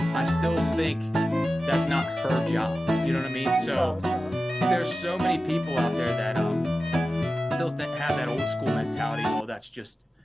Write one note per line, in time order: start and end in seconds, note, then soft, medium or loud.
0.00 0.25 A2 loud
0.00 0.15 E3 loud
0.00 0.15 A3 medium
0.00 0.26 A3 medium
0.00 0.41 C#4 medium
0.00 0.15 C#4 medium
0.00 0.13 E4 loud
0.00 0.27 A4 medium
0.00 0.14 B5 medium
0.14 0.28 C#4 medium
0.14 0.27 E4 medium
0.14 0.54 E4 medium
0.14 0.28 G#5 loud
0.28 0.83 E2 loud
0.28 0.69 A4 medium
0.28 0.55 A5 loud
0.44 0.71 A3 medium
0.56 0.72 E3 medium
0.56 0.72 A3 loud
0.56 0.72 C#4 loud
0.56 0.86 E4 medium
0.56 0.72 E4 loud
0.73 0.86 A3 medium
0.73 0.86 C#4 medium
0.73 0.85 E4 medium
0.86 1.41 A2 medium
1.14 1.29 E3 medium
1.14 1.30 A3 medium
1.14 1.24 A3 medium
1.14 1.22 A3 medium
1.14 1.30 C#4 medium
1.14 1.22 C#4 medium
1.14 1.25 E4 loud
1.14 1.29 E4 medium
1.14 1.22 E4 medium
1.14 1.25 C#5 loud
1.14 1.25 A5 loud
1.31 1.44 C#4 soft
1.31 1.43 E4 medium
1.31 1.45 C5 medium
1.43 1.98 E2 medium
1.43 1.60 C#5 medium
1.60 1.74 D5 medium
1.71 1.87 E3 loud
1.71 1.82 A3 medium
1.71 1.88 A3 medium
1.71 1.79 A3 medium
1.71 1.88 C#4 loud
1.71 1.80 C#4 medium
1.71 1.82 E4 medium
1.71 1.87 E4 loud
1.71 1.80 E4 medium
1.71 1.82 C#5 medium
1.71 1.88 E5 medium
1.71 1.82 A5 medium
1.88 2.01 C#4 soft
1.88 2.01 E4 medium
1.88 2.04 F5 loud
2.01 2.57 A2 medium
2.01 2.18 E5 medium
2.17 2.31 D5 medium
2.29 2.45 E3 medium
2.29 2.40 A3 medium
2.29 2.45 A3 medium
2.29 2.38 A3 medium
2.29 2.45 C#4 medium
2.29 2.38 C#4 medium
2.29 2.40 E4 medium
2.29 2.45 E4 medium
2.29 2.38 E4 medium
2.29 2.48 C#5 medium
2.29 2.40 C#5 medium
2.29 2.40 A5 loud
2.46 2.60 C#4 soft
2.46 2.59 E4 medium
2.46 2.61 B4 medium
2.59 3.14 E2 medium
2.59 2.77 C#5 medium
2.75 2.90 D5 medium
2.87 3.03 E3 medium
2.87 2.97 A3 medium
2.87 3.03 A3 medium
2.87 2.95 A3 medium
2.87 3.04 C#4 loud
2.87 2.96 C#4 medium
2.87 2.98 E4 medium
2.87 3.03 E4 loud
2.87 2.96 E4 medium
2.87 2.98 C#5 medium
2.87 3.04 E5 medium
2.87 2.98 A5 medium
3.04 3.17 C#4 soft
3.04 3.16 E4 medium
3.04 3.71 D#5 loud
3.17 3.72 B2 medium
3.45 3.61 F#3 medium
3.45 3.55 B3 medium
3.45 3.61 B3 medium
3.45 3.53 B3 medium
3.45 3.61 D#4 medium
3.45 3.53 D#4 medium
3.45 3.55 F#4 loud
3.45 3.60 F#4 medium
3.45 3.53 F#4 medium
3.45 3.55 D#5 loud
3.45 3.56 B5 loud
3.62 3.75 D#4 medium
3.62 3.74 F#4 medium
3.74 4.30 F#2 medium
4.03 4.31 F#3 medium
4.03 4.13 B3 medium
4.03 4.31 B3 medium
4.03 4.11 B3 medium
4.03 4.11 D#4 medium
4.03 4.32 D#4 medium
4.03 4.14 F#4 medium
4.03 4.32 F#4 loud
4.03 4.11 F#4 medium
4.03 4.14 D#5 medium
4.03 4.14 B5 medium
4.32 4.88 B2 medium
4.32 4.51 D5 medium
4.49 4.63 D#5 medium
4.61 4.76 F#3 medium
4.61 4.71 B3 medium
4.61 4.77 B3 medium
4.61 4.69 B3 medium
4.61 4.76 D#4 medium
4.61 4.69 D#4 medium
4.61 4.71 F#4 loud
4.61 4.75 F#4 medium
4.61 4.69 F#4 medium
4.61 4.77 D5 medium
4.61 4.71 D#5 loud
4.61 4.72 B5 loud
4.76 4.90 D#4 soft
4.76 4.89 F#4 medium
4.76 4.92 D5 loud
4.90 5.46 F#2 medium
4.90 5.06 D#5 medium
5.19 5.35 F#3 medium
5.19 5.29 B3 medium
5.19 5.26 B3 medium
5.19 5.35 B3 medium
5.19 5.27 D#4 medium
5.19 5.35 D#4 medium
5.19 5.29 F#4 medium
5.19 5.27 F#4 medium
5.19 5.34 F#4 loud
5.19 5.29 D#5 medium
5.19 5.30 B5 medium
5.35 5.48 D#4 soft
5.35 5.48 F#4 medium
5.48 6.03 E2 medium
5.48 5.63 D5 medium
5.64 5.79 D#5 medium
5.76 5.92 E3 medium
5.76 5.93 G#3 medium
5.76 5.87 B3 medium
5.76 5.84 B3 medium
5.76 5.93 B3 medium
5.76 5.87 E4 medium
5.76 5.80 E4 medium
5.76 5.91 E4 medium
5.76 5.87 B4 medium
5.76 5.92 D5 medium
5.76 5.87 G#5 loud
5.93 6.06 B3 medium
5.93 6.05 E4 medium
5.93 6.08 D5 medium
6.06 6.62 B2 medium
6.06 6.22 E5 medium
6.35 6.50 E3 medium
6.35 6.50 G#3 medium
6.35 6.45 B3 medium
6.35 6.42 B3 medium
6.35 6.51 B3 loud
6.35 6.45 E4 medium
6.35 6.38 E4 medium
6.35 6.50 E4 medium
6.35 6.45 B4 medium
6.35 6.45 G#5 medium
6.51 6.64 B3 soft
6.51 6.64 E4 medium
6.65 7.20 E2 loud
6.65 6.79 D5 medium
6.81 6.96 D#5 loud
6.92 7.21 E3 medium
6.92 7.21 G#3 medium
6.92 7.03 B3 medium
6.92 7.00 B3 medium
6.92 7.21 B3 medium
6.92 7.03 E4 medium
6.92 6.96 E4 medium
6.92 7.21 E4 loud
6.92 7.03 B4 medium
6.92 7.09 D5 medium
6.92 7.03 G#5 loud
7.10 7.24 D5 medium
7.22 7.49 B2 medium
7.22 7.38 E5 loud
7.50 7.78 C#3 medium
7.50 7.60 B3 medium
7.50 7.58 B3 medium
7.50 7.61 E4 medium
7.50 7.54 E4 medium
7.50 7.61 B4 medium
7.50 7.61 G#5 medium
7.80 8.08 D3 medium
7.80 7.98 D5 medium
7.96 8.10 D#5 loud
8.08 8.36 D3 medium
8.08 8.18 A3 medium
8.08 8.36 A3 medium
8.08 8.16 A3 medium
8.08 8.16 D4 medium
8.08 8.37 D4 medium
8.08 8.19 F#4 loud
8.08 8.16 F#4 medium
8.08 8.37 F#4 loud
8.08 8.24 D5 medium
8.08 8.19 D5 medium
8.08 8.19 F#5 medium
8.25 8.37 D5 medium
8.38 8.93 A2 medium
8.38 8.47 E5 medium
8.66 8.81 D3 medium
8.66 8.76 A3 medium
8.66 8.82 A3 medium
8.66 8.74 A3 medium
8.66 8.82 D4 medium
8.66 8.74 D4 medium
8.66 8.76 F#4 medium
8.66 8.81 F#4 medium
8.66 8.74 F#4 medium
8.66 8.76 D5 medium
8.66 8.76 F#5 medium
8.82 8.96 D4 soft
8.82 8.95 F#4 medium
8.96 9.23 D3 medium
8.96 9.10 F#5 medium
9.12 9.26 G#5 loud
9.24 9.40 D3 medium
9.24 9.34 A3 medium
9.24 9.40 A3 medium
9.24 9.32 A3 medium
9.24 9.32 D4 medium
9.24 9.40 D4 medium
9.24 9.34 F#4 medium
9.24 9.40 F#4 loud
9.24 9.32 F#4 medium
9.24 9.34 D5 medium
9.24 9.35 F#5 medium
9.24 9.40 A5 medium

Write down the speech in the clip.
I still think that's not her job. You know what I mean? So no, it's not. there's so many people out there that um still th- have that old school mentality. Well, that's just